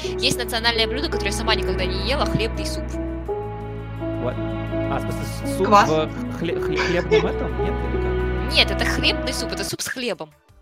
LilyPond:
<<
  \new Staff \with { instrumentName = "Grand piano" } { \time 9/8 \key a \lydian \tempo 4. = 56 fis'4 a'8 gis'8 fis'4 e'8 dis'8 e'8 | gis'4 e'8 e'8 e'4 cis'8 e'8 b8 | fis'4 a'8 gis'8 fis'4 e'8 dis'8 e'8 | }
  \new Staff \with { instrumentName = "String section" } { \clef bass \time 9/8 \key a \lydian << { <e a>1~ <e a>8 | <gis cis'>1~ <gis cis'>8 | <e b>1~ <e b>8 | } \\ { b,1~ b,8 | a,1~ a,8~ | a,1~ a,8 | } >> }
  \new Staff \with { instrumentName = "Double bass" } { \clef bass \time 9/8 \key a \lydian b,,1~ b,,8 | a,,1~ a,,8 | b,,1~ b,,8 | }
>>